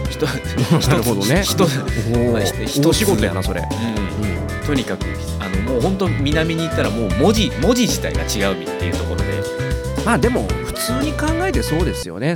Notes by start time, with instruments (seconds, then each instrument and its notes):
0.04 fingered electric bass C2, grand piano G3 C4 E4 B4, clean electric guitar E4 G4 B4, alto saxophone B4, kick, closed hi-hat, tambourine
0.18 grand piano G3 C4 E4 B4, muted clean electric guitar stroke
0.31 clean electric guitar E4 G4 C5, closed hi-hat, tambourine
0.44 fingered electric bass E2, clean electric guitar E4 G4 B4, closed hi-hat
0.57 snare, tambourine
0.70 muted clean electric guitar stroke, closed hi-hat
0.83 fingered electric bass C2, grand piano G3 C4 E4 B4, clean electric guitar E4 G4 B4, kick, closed hi-hat, tambourine
0.96 muted clean electric guitar stroke, snare, closed hi-hat, tambourine
1.09 fingered electric bass C3, muted clean electric guitar stroke, closed hi-hat, tambourine
1.22 clean electric guitar E4 G4 B4, snare, closed hi-hat
1.35 muted clean electric guitar stroke, kick, closed hi-hat, tambourine
1.48 fingered electric bass G2, grand piano G3 C4 E4 F#4, muted clean electric guitar stroke, closed hi-hat, tambourine
1.62 fingered electric bass C3, snare, tambourine
1.74 muted clean electric guitar stroke, closed hi-hat
1.87 fingered electric bass C2, clean electric guitar E4 G4 B4, kick, closed hi-hat, tambourine
2.01 fingered electric bass G#1, muted clean electric guitar stroke, closed hi-hat
2.13 fingered electric bass G1, grand piano G3 D4 F#4 B4, clean electric guitar D4 F#4 B4, kick, closed hi-hat, tambourine
2.27 grand piano G3 D4 F#4 C5, muted clean electric guitar stroke, closed hi-hat
2.35 grand piano D5
2.39 clean electric guitar D4 F#4 D5, closed hi-hat, tambourine
2.52 fingered electric bass B1, clean electric guitar D4 F#4 B4, closed hi-hat
2.66 snare, tambourine
2.79 muted clean electric guitar stroke, closed hi-hat
2.92 fingered electric bass G1, grand piano G3 D4 F#4 A#4, clean electric guitar D4 F#4 B4, kick, closed hi-hat, tambourine
3.00 grand piano B4
3.05 muted clean electric guitar stroke, closed hi-hat, tambourine
3.18 fingered electric bass G2, muted clean electric guitar stroke, kick, closed hi-hat, tambourine
3.31 clean electric guitar D4 F#4 B4, closed hi-hat, tambourine
3.45 grand piano E5 G5, muted clean electric guitar stroke, kick, closed hi-hat, tambourine
3.57 fingered electric bass D2, grand piano F#5 A5, muted clean electric guitar stroke, closed hi-hat
3.70 fingered electric bass G2, grand piano G5 B5, snare, tambourine
3.83 grand piano E5 G5, closed hi-hat
3.96 fingered electric bass E1, grand piano G#3 D4 E4 B4, clean electric guitar D4 G#4 B4, kick, closed hi-hat, tambourine
4.09 fingered electric bass F1, muted clean electric guitar stroke, snare, closed hi-hat
4.22 fingered electric bass E1, clean electric guitar D4 G#4 B4, closed hi-hat, tambourine
4.35 grand piano F#3 D4 E4 B4, muted clean electric guitar stroke, closed hi-hat
4.42 grand piano G#3
4.48 clean electric guitar D4 G#4 D5, closed hi-hat, tambourine
4.61 fingered electric bass G#1, clean electric guitar D4 G#4 B4, closed hi-hat
4.75 muted clean electric guitar stroke, snare, tambourine
4.88 muted clean electric guitar stroke, closed hi-hat
5.00 fingered electric bass E1, grand piano G#3 D4 E4 B4, clean electric guitar D4 G#4 B4, kick, closed hi-hat, tambourine
5.14 muted clean electric guitar stroke, closed hi-hat, tambourine
5.27 fingered electric bass E2, muted clean electric guitar stroke, closed hi-hat, tambourine
5.40 clean electric guitar D4 G#4 B4, snare, tambourine
5.53 fingered electric bass E2, clean electric guitar D4 G#4 B4, kick, closed hi-hat, tambourine
5.66 fingered electric bass C2, grand piano G#3 D4 E4 B4, muted clean electric guitar stroke, closed hi-hat, tambourine
5.80 fingered electric bass B1, snare, tambourine
5.92 muted clean electric guitar stroke
6.05 fingered electric bass A1, clean electric guitar D4 G#4 B4, mid tom, tambourine
6.19 fingered electric bass G#1, muted clean electric guitar stroke, floor tom
6.31 fingered electric bass G1, grand piano G3 B3 F#4 A4, clean electric guitar B3 F#4 A4, alto saxophone A4, kick, crash, tambourine
6.45 muted clean electric guitar stroke, closed hi-hat
6.57 clean electric guitar B3 F#4 B4, alto saxophone E5, closed hi-hat, tambourine
6.70 fingered electric bass F#1, grand piano G3 B3 F#4 A4, clean electric guitar B3 F#4 A4, closed hi-hat
6.84 fingered electric bass A1, alto saxophone D5, snare, tambourine
6.96 muted clean electric guitar stroke, closed hi-hat
7.09 fingered electric bass G1, clean electric guitar B3 F#4 A4, alto saxophone D5, kick, closed hi-hat, tambourine
7.23 muted clean electric guitar stroke, snare, closed hi-hat, tambourine
7.36 fingered electric bass A1, alto saxophone B4, muted clean electric guitar stroke, kick, closed hi-hat, tambourine
7.49 clean electric guitar B3 F#4 A4, snare, closed hi-hat, tambourine
7.62 alto saxophone B4, muted clean electric guitar stroke, kick, closed hi-hat, tambourine
7.76 muted clean electric guitar stroke, closed hi-hat, tambourine
7.88 fingered electric bass B1, alto saxophone A4, muted clean electric guitar stroke, snare, tambourine
8.01 muted clean electric guitar stroke, closed hi-hat
8.14 fingered electric bass C2, grand piano G3 C4 D#4 B4, clean electric guitar B3 E4 G4, alto saxophone G4, kick, tambourine, crash
8.21 grand piano E4
8.27 muted clean electric guitar stroke, closed hi-hat
8.39 clean electric guitar B3 E4 G4, alto saxophone G4, closed hi-hat, tambourine
8.54 muted clean electric guitar stroke
8.66 grand piano G3 C4 E4 A4, clean electric guitar B3 E4 A4, alto saxophone A4, closed hi-hat, tambourine
8.80 fingered electric bass F#2, clean electric guitar B3 E4 G4, closed hi-hat
8.92 fingered electric bass E2, alto saxophone B4, muted clean electric guitar stroke, snare, tambourine
9.06 muted clean electric guitar stroke, closed hi-hat
9.18 fingered electric bass G2, grand piano G3 C4 E4 B4, clean electric guitar B3 E4 G4, kick, closed hi-hat, tambourine
9.31 muted clean electric guitar stroke, closed hi-hat, tambourine
9.44 muted clean electric guitar stroke, muted fingered electric bass stroke, closed hi-hat, tambourine
9.57 fingered electric bass C3, clean electric guitar B3 E4 G4, snare, closed hi-hat, tambourine
9.70 muted clean electric guitar stroke, kick, closed hi-hat, tambourine
9.84 fingered electric bass C2, muted clean electric guitar stroke, closed hi-hat, tambourine
9.88 alto saxophone C5
9.96 fingered electric bass D2, alto saxophone B4, snare, tambourine
10.05 alto saxophone A4
10.10 muted clean electric guitar stroke, closed hi-hat
10.15 alto saxophone B4
10.22 fingered electric bass C2, clean electric guitar B3 E4 G4, kick, closed hi-hat, tambourine
10.36 muted clean electric guitar stroke, snare, closed hi-hat
10.49 fingered electric bass B1, grand piano G3 B3 F#4 A4, clean electric guitar B3 F#4 A4, alto saxophone A4, kick, closed hi-hat, tambourine
10.62 muted clean electric guitar stroke, tambourine
10.75 clean electric guitar B3 F#4 B4, alto saxophone E5, closed hi-hat, tambourine
10.87 fingered electric bass A1, grand piano G3 A3 F#4 A4, clean electric guitar B3 F#4 A4, closed hi-hat
10.94 grand piano B3
11.01 fingered electric bass B1, alto saxophone D5, snare, tambourine
11.14 muted clean electric guitar stroke
11.27 fingered electric bass A1, clean electric guitar B3 F#4 A4, alto saxophone D5, kick, closed hi-hat, tambourine
11.40 muted clean electric guitar stroke, closed hi-hat, tambourine
11.53 fingered electric bass B1, alto saxophone B4, muted clean electric guitar stroke, kick, closed hi-hat, tambourine
11.66 clean electric guitar B3 F#4 A4, snare, closed hi-hat
11.79 fingered electric bass C2, alto saxophone B4, muted clean electric guitar stroke, kick, closed hi-hat, tambourine
11.93 muted clean electric guitar stroke, closed hi-hat, tambourine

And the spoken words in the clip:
人 なるほどね。一一仕事やなそれ。うん。うん。とにかくあのもう本当南に行ったらもう文字文字自体が違うっていうところで。まあでも普通に考えてそうですよね。